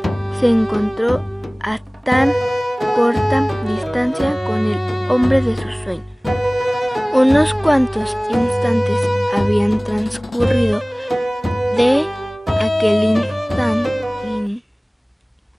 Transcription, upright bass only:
\new Staff \with { instrumentName = "Upright bass" } { \clef bass \time 6/8 \tempo 4. = 58 g,,4. g,,4. | g,,8 r4 g,,4. | g,4. g,,4. | g,,8 r4 g,,4. |
g,4. g,,4. | g,,8 r4 g,,4. | g,4. g,,4. | }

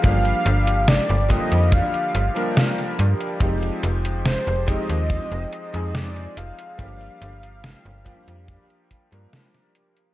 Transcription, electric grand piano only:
\new Staff \with { instrumentName = "Electric grand piano" } { \time 4/4 \key g \phrygian \tempo 4 = 71 <f g bes d' g'>4. <d f g bes g'>4~ <d f g bes g'>16 <f g bes d' bes'>4~ <f g bes d' bes'>16 | <f aes c' ees' g'>4. <f aes c' ees' g'>4~ <f aes c' ees' g'>16 <f aes c' ees' aes'>4~ <f aes c' ees' aes'>16 | <f g bes d' g'>4. <f g bes d' g'>4~ <f g bes d' g'>16 <f g bes d' bes'>4~ <f g bes d' bes'>16 | }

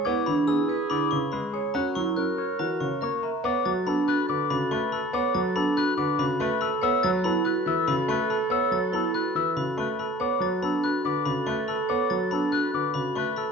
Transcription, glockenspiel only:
\new Staff \with { instrumentName = "Glockenspiel" } { \time 4/4 \key e \mixolydian \tempo 4 = 142 gis'''8 b''8 e'''8 r8 b''8 cis'''8 b''8 r8 | ais''8 cis'''8 fis'''8 r8 ais''8 cis'''8 ais''8 r8 | \key b \minor r8 a'''8 b''8 fis'''8 r8 b''8 cis'''8 b''8 | r8 a'''8 b''8 fis'''8 r8 b''8 cis'''8 b''8 |
r8 a'''8 b''8 fis'''8 r8 b''8 cis'''8 b''8 | r8 a'''8 b''8 fis'''8 r8 b''8 cis'''8 b''8 | r8 a'''8 b''8 fis'''8 r8 b''8 cis'''8 b''8 | r8 a'''8 b''8 fis'''8 r8 b''8 cis'''8 b''8 | }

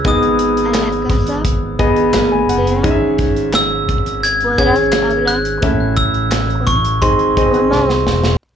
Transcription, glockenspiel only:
\new Staff \with { instrumentName = "Glockenspiel" } { \time 4/4 \key cis \minor \tempo 4 = 86 dis'''2. r4 | r4 e'''4 gis'''8 gis'''4 fis'''8~ | fis'''8 e'''4 cis'''8 bis''4. r8 | }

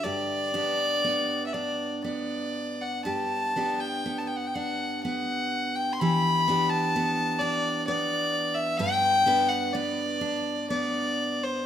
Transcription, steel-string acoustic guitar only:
\new Staff \with { instrumentName = "Steel-string acoustic guitar" } { \time 3/4 \key g \lydian \tempo 4 = 61 <g, g'>8 <b d' g'>8 b8 d'8 b4 | <g, g'>8 <b d' g'>8 b8 d'8 b4 | <e g'>8 <b d' g'>8 b8 d'8 b4 | <g, b'>8 <b d' b'>8 b8 d'8 b4 | }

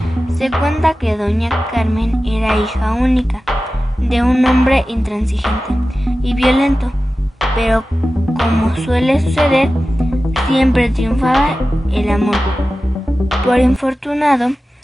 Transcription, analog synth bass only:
\new Staff \with { instrumentName = "Analog synth bass" } { \clef bass \time 4/4 \key a \dorian \tempo 4 = 122 e,8 e,8 e,8 e,8 e,8 e,8 e,8 e,8 | a,,8 a,,8 c,8 c,8 a,,8 a,,8 e,,8 e,,8 | c,8 c,8 c,8 c,8 c,8 c,8 c,8 c,8 | g,,8 g,,8 a,,8 a,,8 g,,8 g,,8 g,,8 g,,8 |
e,8 e,8 e,8 e,8 e,8 e,8 e,8 e,8 | a,,8 a,,8 c,8 c,8 a,,8 a,,8 e,,8 e,,8 | c,8 c,8 c,8 c,8 c,8 c,8 c,8 c,8 | }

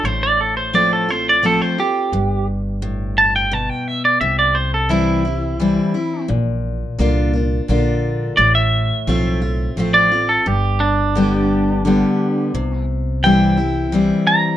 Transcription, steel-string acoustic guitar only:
\new Staff \with { instrumentName = "Steel-string acoustic guitar" } { \time 3/4 \key c \major \tempo 4 = 86 << { r4 <f a c' f'>8 <c' f'>8 <f a c' f'>8 <c' f'>8 | r2. | r4 <e g c' e'>8 <c' e'>8 <e g c' e'>8 <c' e'>8 | r4 <d bes d' f'>8 <d' f'>8 <d bes d' f'>4 |
r4 <f a c' f'>8 <c' f'>8 <f a c' f'>8 <c' f'>8 | r4 <d g b g'>4 <d g b g'>4 | r4 <e g c' e'>8 <c' e'>8 <e g c' e'>4 | } \\ { a,2 r4 | g,4 a,4 b,4 | c2 r4 | bes,2 r4 |
a,2 r4 | g,2 r4 | c2 r4 | } >> }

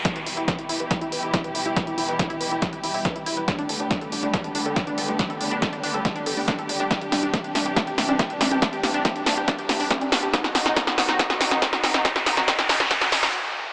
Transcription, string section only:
\new Staff \with { instrumentName = "String section" } { \clef bass \time 4/4 \key e \minor \tempo 4 = 140 << { g'1~ | g'1 | g'1~ | g'1~ |
g'1~ | g'1 | fis'1~ | fis'2. r4 | } \\ { <b, e g e'>1~ | <b, e g e'>1 | <d a b>1~ | <d a b>1 |
<c e d'>1~ | <c e d'>1 | <b, dis fis dis'>1~ | <b, dis fis dis'>2. r4 | } >> }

